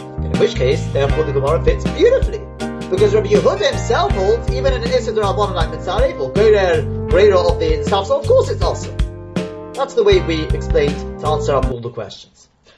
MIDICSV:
0, 0, Header, 1, 7, 480
1, 0, Start_track
1, 0, Tempo, 751880
1, 699, Time_signature, 4, 2, 24, 8
1, 7480, End_track
2, 0, Start_track
2, 0, Title_t, "Soft synth lead"
2, 0, Program_c, 0, 80
2, 0, Note_on_c, 0, 72, 108
2, 220, Note_off_c, 0, 72, 0
2, 2865, Note_on_c, 0, 67, 85
2, 3064, Note_on_c, 0, 70, 67
2, 3073, Note_off_c, 0, 67, 0
2, 3101, Note_on_c, 0, 69, 100
2, 3110, Note_off_c, 0, 70, 0
2, 3340, Note_on_c, 0, 72, 93
2, 3350, Note_off_c, 0, 69, 0
2, 3472, Note_on_c, 0, 74, 94
2, 3482, Note_off_c, 0, 72, 0
2, 3581, Note_on_c, 0, 72, 115
2, 3591, Note_off_c, 0, 74, 0
2, 4061, Note_off_c, 0, 72, 0
2, 4068, Note_on_c, 0, 67, 86
2, 4306, Note_on_c, 0, 69, 99
2, 4316, Note_off_c, 0, 67, 0
2, 5745, Note_off_c, 0, 69, 0
2, 6711, Note_on_c, 0, 67, 88
2, 7187, Note_on_c, 0, 69, 81
2, 7197, Note_off_c, 0, 67, 0
2, 7318, Note_on_c, 0, 72, 95
2, 7327, Note_off_c, 0, 69, 0
2, 7480, Note_off_c, 0, 72, 0
2, 7480, End_track
3, 0, Start_track
3, 0, Title_t, "Synth keys"
3, 0, Program_c, 1, 88
3, 0, Control_c, 1, 64, 127
3, 0, Note_on_c, 1, 58, 67
3, 0, Note_on_c, 1, 63, 61
3, 0, Note_on_c, 1, 67, 63
3, 0, Note_on_c, 1, 72, 77
3, 665, Note_off_c, 1, 58, 0
3, 670, Note_off_c, 1, 63, 0
3, 675, Note_off_c, 1, 67, 0
3, 680, Note_off_c, 1, 72, 0
3, 681, Note_on_c, 1, 58, 78
3, 691, Note_on_c, 1, 63, 70
3, 704, Note_on_c, 1, 67, 70
3, 706, Control_c, 1, 64, 0
3, 716, Note_on_c, 1, 72, 82
3, 831, Control_c, 1, 64, 127
3, 1866, Note_off_c, 1, 58, 0
3, 1871, Note_off_c, 1, 63, 0
3, 1878, Note_off_c, 1, 67, 0
3, 1883, Note_off_c, 1, 72, 0
3, 1893, Note_on_c, 1, 58, 58
3, 1899, Note_on_c, 1, 63, 54
3, 1902, Note_on_c, 1, 67, 51
3, 1909, Note_on_c, 1, 72, 62
3, 2138, Note_on_c, 1, 79, 60
3, 2143, Note_on_c, 1, 74, 50
3, 2264, Note_off_c, 1, 79, 0
3, 2266, Note_off_c, 1, 74, 0
3, 2274, Note_on_c, 1, 81, 70
3, 2279, Note_on_c, 1, 75, 52
3, 2375, Note_off_c, 1, 81, 0
3, 2378, Note_off_c, 1, 75, 0
3, 2381, Note_on_c, 1, 82, 62
3, 2386, Note_on_c, 1, 77, 54
3, 2506, Note_off_c, 1, 82, 0
3, 2508, Note_off_c, 1, 77, 0
3, 2515, Note_on_c, 1, 79, 60
3, 2518, Note_on_c, 1, 74, 51
3, 2598, Note_off_c, 1, 58, 0
3, 2605, Note_on_c, 1, 58, 68
3, 2609, Note_off_c, 1, 63, 0
3, 2617, Note_off_c, 1, 67, 0
3, 2617, Note_on_c, 1, 63, 65
3, 2624, Note_off_c, 1, 72, 0
3, 2625, Note_on_c, 1, 67, 67
3, 2628, Control_c, 1, 64, 0
3, 2637, Note_on_c, 1, 72, 76
3, 2741, Note_off_c, 1, 79, 0
3, 2743, Note_off_c, 1, 74, 0
3, 2743, Control_c, 1, 64, 127
3, 4508, Note_off_c, 1, 58, 0
3, 4514, Note_off_c, 1, 63, 0
3, 4518, Note_off_c, 1, 67, 0
3, 4523, Note_on_c, 1, 57, 58
3, 4524, Note_off_c, 1, 72, 0
3, 4532, Note_on_c, 1, 63, 56
3, 4543, Note_on_c, 1, 65, 55
3, 4549, Control_c, 1, 64, 0
3, 4554, Note_on_c, 1, 72, 66
3, 4652, Control_c, 1, 64, 127
3, 6428, Note_off_c, 1, 57, 0
3, 6433, Note_off_c, 1, 63, 0
3, 6438, Note_off_c, 1, 65, 0
3, 6444, Note_off_c, 1, 72, 0
3, 6445, Note_on_c, 1, 58, 73
3, 6455, Note_on_c, 1, 63, 66
3, 6466, Note_on_c, 1, 67, 66
3, 6470, Control_c, 1, 64, 0
3, 6476, Note_on_c, 1, 72, 79
3, 6574, Control_c, 1, 64, 127
3, 7480, Note_off_c, 1, 58, 0
3, 7480, Note_off_c, 1, 63, 0
3, 7480, Note_off_c, 1, 67, 0
3, 7480, Note_off_c, 1, 72, 0
3, 7480, End_track
4, 0, Start_track
4, 0, Title_t, "Nylon-string guitar"
4, 0, Program_c, 2, 24
4, 0, Note_on_c, 2, 48, 73
4, 0, Note_on_c, 2, 58, 62
4, 0, Note_on_c, 2, 63, 74
4, 0, Note_on_c, 2, 67, 78
4, 208, Note_off_c, 2, 48, 0
4, 216, Note_on_c, 2, 48, 72
4, 219, Note_off_c, 2, 58, 0
4, 222, Note_on_c, 2, 58, 76
4, 226, Note_off_c, 2, 63, 0
4, 228, Note_on_c, 2, 63, 78
4, 230, Note_off_c, 2, 67, 0
4, 232, Note_on_c, 2, 67, 75
4, 692, Note_off_c, 2, 48, 0
4, 699, Note_on_c, 2, 48, 75
4, 702, Note_off_c, 2, 58, 0
4, 704, Note_on_c, 2, 58, 76
4, 707, Note_off_c, 2, 63, 0
4, 707, Note_off_c, 2, 67, 0
4, 709, Note_on_c, 2, 63, 82
4, 710, Note_on_c, 2, 67, 78
4, 1169, Note_off_c, 2, 48, 0
4, 1177, Note_on_c, 2, 48, 57
4, 1180, Note_off_c, 2, 58, 0
4, 1183, Note_on_c, 2, 58, 60
4, 1187, Note_off_c, 2, 63, 0
4, 1190, Note_on_c, 2, 63, 66
4, 1191, Note_off_c, 2, 67, 0
4, 1194, Note_on_c, 2, 67, 63
4, 1647, Note_off_c, 2, 48, 0
4, 1655, Note_on_c, 2, 48, 86
4, 1657, Note_off_c, 2, 58, 0
4, 1660, Note_on_c, 2, 58, 86
4, 1661, Note_off_c, 2, 63, 0
4, 1664, Note_on_c, 2, 63, 94
4, 1665, Note_off_c, 2, 67, 0
4, 1667, Note_on_c, 2, 67, 98
4, 2372, Note_off_c, 2, 67, 0
4, 2375, Note_on_c, 2, 67, 52
4, 2377, Note_off_c, 2, 48, 0
4, 2383, Note_off_c, 2, 63, 0
4, 2386, Note_on_c, 2, 63, 50
4, 2391, Note_off_c, 2, 58, 0
4, 2394, Note_on_c, 2, 58, 43
4, 2610, Note_on_c, 2, 48, 72
4, 2613, Note_off_c, 2, 58, 0
4, 2617, Note_off_c, 2, 67, 0
4, 2621, Note_on_c, 2, 58, 67
4, 2623, Note_off_c, 2, 63, 0
4, 2630, Note_on_c, 2, 63, 69
4, 2637, Note_on_c, 2, 67, 85
4, 3567, Note_off_c, 2, 48, 0
4, 3575, Note_off_c, 2, 58, 0
4, 3575, Note_on_c, 2, 48, 56
4, 3583, Note_on_c, 2, 58, 55
4, 3584, Note_off_c, 2, 63, 0
4, 3584, Note_off_c, 2, 67, 0
4, 3587, Note_on_c, 2, 63, 64
4, 3592, Note_on_c, 2, 67, 56
4, 4049, Note_off_c, 2, 48, 0
4, 4054, Note_off_c, 2, 58, 0
4, 4057, Note_on_c, 2, 48, 54
4, 4062, Note_on_c, 2, 58, 57
4, 4066, Note_off_c, 2, 63, 0
4, 4066, Note_off_c, 2, 67, 0
4, 4069, Note_on_c, 2, 63, 64
4, 4073, Note_on_c, 2, 67, 66
4, 4536, Note_off_c, 2, 58, 0
4, 4536, Note_on_c, 2, 53, 67
4, 4539, Note_off_c, 2, 48, 0
4, 4539, Note_on_c, 2, 60, 71
4, 4540, Note_off_c, 2, 63, 0
4, 4543, Note_on_c, 2, 63, 70
4, 4544, Note_off_c, 2, 67, 0
4, 4546, Note_on_c, 2, 69, 75
4, 4766, Note_off_c, 2, 69, 0
4, 4774, Note_on_c, 2, 69, 49
4, 4777, Note_off_c, 2, 63, 0
4, 4779, Note_off_c, 2, 53, 0
4, 4780, Note_off_c, 2, 60, 0
4, 4785, Note_on_c, 2, 63, 43
4, 4793, Note_on_c, 2, 60, 39
4, 5492, Note_on_c, 2, 53, 68
4, 5496, Note_off_c, 2, 60, 0
4, 5498, Note_off_c, 2, 69, 0
4, 5499, Note_on_c, 2, 60, 63
4, 5501, Note_off_c, 2, 63, 0
4, 5504, Note_on_c, 2, 63, 68
4, 5509, Note_on_c, 2, 69, 70
4, 5966, Note_off_c, 2, 53, 0
4, 5973, Note_on_c, 2, 53, 65
4, 5977, Note_off_c, 2, 60, 0
4, 5980, Note_on_c, 2, 60, 64
4, 5983, Note_off_c, 2, 63, 0
4, 5983, Note_off_c, 2, 69, 0
4, 5985, Note_on_c, 2, 63, 77
4, 5990, Note_on_c, 2, 69, 73
4, 6451, Note_on_c, 2, 48, 76
4, 6458, Note_off_c, 2, 53, 0
4, 6460, Note_off_c, 2, 60, 0
4, 6462, Note_on_c, 2, 58, 77
4, 6467, Note_off_c, 2, 69, 0
4, 6468, Note_off_c, 2, 63, 0
4, 6471, Note_on_c, 2, 63, 74
4, 6477, Note_on_c, 2, 67, 84
4, 7406, Note_off_c, 2, 48, 0
4, 7412, Note_off_c, 2, 58, 0
4, 7413, Note_on_c, 2, 48, 52
4, 7420, Note_on_c, 2, 58, 56
4, 7423, Note_off_c, 2, 67, 0
4, 7424, Note_off_c, 2, 63, 0
4, 7426, Note_on_c, 2, 63, 61
4, 7431, Note_on_c, 2, 67, 60
4, 7480, Note_off_c, 2, 48, 0
4, 7480, Note_off_c, 2, 58, 0
4, 7480, Note_off_c, 2, 63, 0
4, 7480, Note_off_c, 2, 67, 0
4, 7480, End_track
5, 0, Start_track
5, 0, Title_t, "Analog synth pad"
5, 0, Program_c, 3, 89
5, 0, Note_on_c, 3, 48, 82
5, 0, Note_on_c, 3, 55, 76
5, 0, Note_on_c, 3, 58, 75
5, 0, Note_on_c, 3, 63, 91
5, 672, Note_off_c, 3, 63, 0
5, 673, Note_off_c, 3, 48, 0
5, 673, Note_off_c, 3, 58, 0
5, 679, Note_off_c, 3, 55, 0
5, 7480, End_track
6, 0, Start_track
6, 0, Title_t, "Picked electric bass"
6, 0, Program_c, 4, 34
6, 115, Note_on_c, 4, 39, 85
6, 200, Note_off_c, 4, 39, 0
6, 354, Note_on_c, 4, 36, 76
6, 439, Note_off_c, 4, 36, 0
6, 464, Note_on_c, 4, 33, 79
6, 567, Note_off_c, 4, 33, 0
6, 596, Note_on_c, 4, 34, 90
6, 680, Note_off_c, 4, 34, 0
6, 701, Note_on_c, 4, 36, 106
6, 892, Note_off_c, 4, 36, 0
6, 943, Note_on_c, 4, 36, 92
6, 1876, Note_off_c, 4, 36, 0
6, 1902, Note_on_c, 4, 34, 78
6, 2285, Note_off_c, 4, 34, 0
6, 2383, Note_on_c, 4, 34, 83
6, 2574, Note_off_c, 4, 34, 0
6, 2621, Note_on_c, 4, 36, 100
6, 2812, Note_off_c, 4, 36, 0
6, 2863, Note_on_c, 4, 36, 87
6, 3246, Note_off_c, 4, 36, 0
6, 3342, Note_on_c, 4, 34, 77
6, 4036, Note_off_c, 4, 34, 0
6, 4062, Note_on_c, 4, 36, 88
6, 4254, Note_off_c, 4, 36, 0
6, 4301, Note_on_c, 4, 31, 86
6, 4493, Note_off_c, 4, 31, 0
6, 4541, Note_on_c, 4, 29, 95
6, 4733, Note_off_c, 4, 29, 0
6, 4783, Note_on_c, 4, 29, 80
6, 5167, Note_off_c, 4, 29, 0
6, 5263, Note_on_c, 4, 31, 86
6, 6198, Note_off_c, 4, 31, 0
6, 6463, Note_on_c, 4, 36, 96
6, 6655, Note_off_c, 4, 36, 0
6, 6706, Note_on_c, 4, 36, 90
6, 7089, Note_off_c, 4, 36, 0
6, 7183, Note_on_c, 4, 34, 83
6, 7480, Note_off_c, 4, 34, 0
6, 7480, End_track
7, 0, Start_track
7, 0, Title_t, "Drums"
7, 218, Note_on_c, 9, 38, 122
7, 219, Note_on_c, 9, 42, 96
7, 281, Note_off_c, 9, 38, 0
7, 283, Note_off_c, 9, 42, 0
7, 458, Note_on_c, 9, 46, 51
7, 522, Note_off_c, 9, 46, 0
7, 699, Note_on_c, 9, 42, 70
7, 700, Note_on_c, 9, 36, 99
7, 763, Note_off_c, 9, 42, 0
7, 764, Note_off_c, 9, 36, 0
7, 940, Note_on_c, 9, 42, 61
7, 1003, Note_off_c, 9, 42, 0
7, 1072, Note_on_c, 9, 36, 93
7, 1136, Note_off_c, 9, 36, 0
7, 1184, Note_on_c, 9, 38, 108
7, 1185, Note_on_c, 9, 42, 89
7, 1248, Note_off_c, 9, 38, 0
7, 1249, Note_off_c, 9, 42, 0
7, 1419, Note_on_c, 9, 36, 78
7, 1421, Note_on_c, 9, 42, 66
7, 1483, Note_off_c, 9, 36, 0
7, 1485, Note_off_c, 9, 42, 0
7, 1661, Note_on_c, 9, 42, 82
7, 1725, Note_off_c, 9, 42, 0
7, 1790, Note_on_c, 9, 38, 34
7, 1795, Note_on_c, 9, 42, 44
7, 1854, Note_off_c, 9, 38, 0
7, 1858, Note_off_c, 9, 42, 0
7, 1899, Note_on_c, 9, 42, 70
7, 1963, Note_off_c, 9, 42, 0
7, 2137, Note_on_c, 9, 38, 111
7, 2139, Note_on_c, 9, 42, 93
7, 2201, Note_off_c, 9, 38, 0
7, 2203, Note_off_c, 9, 42, 0
7, 2378, Note_on_c, 9, 42, 61
7, 2442, Note_off_c, 9, 42, 0
7, 2619, Note_on_c, 9, 42, 66
7, 2620, Note_on_c, 9, 36, 89
7, 2682, Note_off_c, 9, 42, 0
7, 2684, Note_off_c, 9, 36, 0
7, 2858, Note_on_c, 9, 42, 60
7, 2862, Note_on_c, 9, 36, 85
7, 2922, Note_off_c, 9, 42, 0
7, 2926, Note_off_c, 9, 36, 0
7, 2991, Note_on_c, 9, 36, 89
7, 3055, Note_off_c, 9, 36, 0
7, 3101, Note_on_c, 9, 38, 96
7, 3101, Note_on_c, 9, 42, 83
7, 3164, Note_off_c, 9, 38, 0
7, 3165, Note_off_c, 9, 42, 0
7, 3338, Note_on_c, 9, 42, 69
7, 3402, Note_off_c, 9, 42, 0
7, 3466, Note_on_c, 9, 42, 50
7, 3530, Note_off_c, 9, 42, 0
7, 3578, Note_on_c, 9, 42, 78
7, 3583, Note_on_c, 9, 36, 82
7, 3642, Note_off_c, 9, 42, 0
7, 3647, Note_off_c, 9, 36, 0
7, 3820, Note_on_c, 9, 42, 67
7, 3822, Note_on_c, 9, 36, 85
7, 3884, Note_off_c, 9, 42, 0
7, 3886, Note_off_c, 9, 36, 0
7, 4058, Note_on_c, 9, 38, 109
7, 4060, Note_on_c, 9, 42, 92
7, 4122, Note_off_c, 9, 38, 0
7, 4124, Note_off_c, 9, 42, 0
7, 4299, Note_on_c, 9, 42, 62
7, 4363, Note_off_c, 9, 42, 0
7, 4539, Note_on_c, 9, 42, 64
7, 4540, Note_on_c, 9, 36, 90
7, 4603, Note_off_c, 9, 42, 0
7, 4604, Note_off_c, 9, 36, 0
7, 4778, Note_on_c, 9, 42, 57
7, 4783, Note_on_c, 9, 36, 90
7, 4842, Note_off_c, 9, 42, 0
7, 4846, Note_off_c, 9, 36, 0
7, 4911, Note_on_c, 9, 36, 88
7, 4975, Note_off_c, 9, 36, 0
7, 5023, Note_on_c, 9, 38, 101
7, 5024, Note_on_c, 9, 42, 89
7, 5087, Note_off_c, 9, 38, 0
7, 5088, Note_off_c, 9, 42, 0
7, 5260, Note_on_c, 9, 42, 65
7, 5324, Note_off_c, 9, 42, 0
7, 5385, Note_on_c, 9, 42, 46
7, 5449, Note_off_c, 9, 42, 0
7, 5501, Note_on_c, 9, 42, 76
7, 5504, Note_on_c, 9, 36, 75
7, 5564, Note_off_c, 9, 42, 0
7, 5568, Note_off_c, 9, 36, 0
7, 5631, Note_on_c, 9, 38, 32
7, 5695, Note_off_c, 9, 38, 0
7, 5740, Note_on_c, 9, 42, 70
7, 5743, Note_on_c, 9, 36, 87
7, 5804, Note_off_c, 9, 42, 0
7, 5807, Note_off_c, 9, 36, 0
7, 5977, Note_on_c, 9, 38, 112
7, 5979, Note_on_c, 9, 42, 92
7, 6041, Note_off_c, 9, 38, 0
7, 6043, Note_off_c, 9, 42, 0
7, 6221, Note_on_c, 9, 42, 64
7, 6285, Note_off_c, 9, 42, 0
7, 6462, Note_on_c, 9, 36, 95
7, 6463, Note_on_c, 9, 42, 66
7, 6526, Note_off_c, 9, 36, 0
7, 6527, Note_off_c, 9, 42, 0
7, 6701, Note_on_c, 9, 42, 57
7, 6704, Note_on_c, 9, 36, 84
7, 6765, Note_off_c, 9, 42, 0
7, 6768, Note_off_c, 9, 36, 0
7, 6833, Note_on_c, 9, 36, 88
7, 6897, Note_off_c, 9, 36, 0
7, 6944, Note_on_c, 9, 38, 108
7, 6945, Note_on_c, 9, 42, 90
7, 7008, Note_off_c, 9, 38, 0
7, 7009, Note_off_c, 9, 42, 0
7, 7184, Note_on_c, 9, 42, 66
7, 7248, Note_off_c, 9, 42, 0
7, 7423, Note_on_c, 9, 42, 82
7, 7426, Note_on_c, 9, 36, 80
7, 7480, Note_off_c, 9, 36, 0
7, 7480, Note_off_c, 9, 42, 0
7, 7480, End_track
0, 0, End_of_file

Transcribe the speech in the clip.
But in which case, therefore the Gemara fits beautifully. Because Rabbi Yehuda himself holds, even in an Issa Rabbanon like Mitzaref, or Gorer, greater of the, South, so of course it's also. That's the way we explained to answer up all the questions.